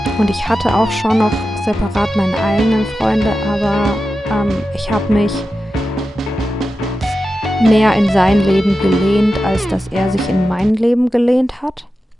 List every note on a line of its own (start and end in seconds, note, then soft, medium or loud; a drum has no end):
0.05 0.38 F2 medium
0.05 0.32 C#3 medium
0.05 0.32 G#3 medium
0.05 0.32 B3 medium
0.05 0.32 F4 medium
0.05 0.46 G#5 medium
0.05 kick medium
0.05 snare medium
0.05 ride medium
0.47 0.64 F2 medium
0.47 0.92 B5 loud
0.47 snare soft
0.47 ride medium
0.68 1.02 G#2 medium
0.68 0.95 C#3 medium
0.68 0.95 G#3 medium
0.68 0.95 B3 medium
0.68 0.95 F4 loud
0.68 kick medium
0.68 snare soft
0.68 ride medium
0.92 1.06 A5 loud
1.10 1.28 G#2 medium
1.10 1.69 G#5 medium
1.10 snare soft
1.10 ride medium
1.20 1.30 C#3 medium
1.20 1.30 G#3 medium
1.20 1.30 B3 medium
1.20 1.31 F4 loud
1.31 1.65 F#2 medium
1.31 1.58 C#3 medium
1.31 1.58 G#3 medium
1.31 1.58 B3 medium
1.31 1.59 F4 medium
1.31 kick medium
1.31 snare loud
1.31 ride medium
1.72 1.91 F#2 medium
1.72 1.87 C#3 medium
1.72 1.87 G#3 medium
1.72 1.87 B3 medium
1.72 1.87 F4 medium
1.72 snare soft
1.72 ride medium
1.95 2.28 F#1 medium
1.95 2.38 C#5 loud
1.95 kick medium
1.95 ride medium
2.35 2.54 F#1 medium
2.35 2.50 F#3 medium
2.35 2.50 C#4 medium
2.35 2.50 E4 loud
2.35 2.51 A4 medium
2.35 2.59 E5 medium
2.35 snare soft
2.35 ride medium
2.58 2.91 C#2 medium
2.58 2.85 F#3 medium
2.58 2.85 C#4 medium
2.58 2.85 E4 medium
2.58 2.85 A4 medium
2.58 3.01 B4 medium
2.58 kick medium
2.58 snare loud
2.58 ride medium
3.00 3.17 C#2 medium
3.00 6.35 C#5 medium
3.00 snare soft
3.00 ride medium
3.21 3.55 D2 medium
3.21 3.48 F#3 medium
3.21 3.48 C#4 medium
3.21 3.48 E4 loud
3.21 3.48 A4 medium
3.21 kick medium
3.21 ride medium
3.63 3.81 D2 medium
3.63 snare soft
3.63 ride medium
3.73 3.83 F#3 medium
3.73 3.83 C#4 medium
3.73 3.84 E4 medium
3.73 3.84 A4 medium
3.84 4.18 C#2 medium
3.84 4.11 F#3 medium
3.84 4.11 C#4 medium
3.84 4.12 E4 medium
3.84 4.12 A4 medium
3.84 kick medium
3.84 snare loud
3.84 ride medium
4.25 4.44 C#2 medium
4.25 4.40 F#3 medium
4.25 4.40 C#4 medium
4.25 4.40 E4 medium
4.25 4.40 A4 medium
4.25 snare soft
4.25 ride medium
4.48 4.81 F#1 medium
4.48 kick medium
4.48 snare medium
4.88 5.07 F#1 medium
4.88 5.03 F#3 medium
4.88 5.03 C#4 medium
4.88 5.03 E4 medium
4.88 5.04 A4 medium
4.88 snare medium
5.11 5.45 A1 medium
5.11 5.38 F#3 medium
5.11 5.38 C#4 medium
5.11 5.38 E4 medium
5.11 5.38 A4 medium
5.11 kick medium
5.34 snare medium
5.52 5.70 A1 medium
5.74 6.08 C#2 medium
5.74 6.01 F#3 medium
5.74 6.01 C#4 medium
5.74 6.02 E4 medium
5.74 6.02 A4 medium
5.74 kick medium
5.74 snare medium
5.97 snare medium
6.15 6.33 C#2 medium
6.15 snare medium
6.26 6.36 F#3 medium
6.26 6.37 C#4 medium
6.26 6.37 E4 medium
6.26 6.38 A4 loud
6.37 6.71 B1 medium
6.37 6.64 F#3 medium
6.37 6.65 C#4 medium
6.37 6.65 E4 medium
6.37 6.65 A4 medium
6.37 kick medium
6.37 snare medium
6.61 snare medium
6.79 6.97 B1 medium
6.79 6.93 F#3 medium
6.79 6.93 C#4 medium
6.79 6.94 E4 medium
6.79 6.94 A4 medium
6.79 snare medium
7.02 7.35 F#1 medium
7.02 7.23 F#5 loud
7.02 kick loud
7.02 snare soft
7.02 crash medium
7.24 7.44 A5 medium
7.43 7.60 F#1 medium
7.43 7.57 F#3 medium
7.43 7.57 C#4 medium
7.43 7.57 E4 medium
7.43 7.57 A4 medium
7.43 7.65 F#5 medium
7.43 snare soft
7.43 ride medium
7.64 7.97 C#2 medium
7.64 7.91 F#3 medium
7.64 7.91 C#4 medium
7.64 7.92 E4 medium
7.64 7.92 A4 medium
7.64 7.86 E5 medium
7.64 snare loud
7.64 ride medium
7.88 8.07 C#5 medium
8.06 8.24 C#2 medium
8.06 8.28 E5 medium
8.06 snare soft
8.06 ride medium
8.28 8.61 D2 medium
8.28 8.55 F#3 medium
8.28 8.55 C#4 medium
8.28 8.55 E4 medium
8.28 8.55 A4 medium
8.28 8.49 C#5 medium
8.28 kick loud
8.28 snare soft
8.28 ride medium
8.50 9.72 A4 loud
8.69 8.87 D2 medium
8.69 snare soft
8.69 ride medium
8.80 8.90 F#3 medium
8.80 8.90 C#4 medium
8.80 8.91 E4 medium
8.80 8.91 A4 medium
8.91 9.24 C#2 medium
8.91 9.18 F#3 medium
8.91 9.18 C#4 medium
8.91 9.18 E4 medium
8.91 9.18 A4 medium
8.91 snare loud
8.91 ride medium
9.32 9.50 C#2 medium
9.32 9.46 F#3 medium
9.32 9.47 C#4 medium
9.32 9.47 E4 medium
9.32 9.47 A4 medium
9.32 snare soft
9.32 ride medium
9.55 9.88 B1 medium
9.55 kick loud
9.55 snare soft
9.55 ride medium
9.95 10.14 B1 medium
9.95 10.10 B2 medium
9.95 10.10 A3 medium
9.95 10.10 D4 medium
9.95 10.10 F#4 loud
9.95 snare soft
9.95 ride medium
10.17 10.51 D2 medium
10.17 10.44 B2 medium
10.17 10.44 A3 medium
10.17 10.44 D4 medium
10.17 10.45 F#4 medium
10.17 snare medium
10.17 ride medium
10.59 10.70 D2 medium
10.59 snare soft
10.59 ride medium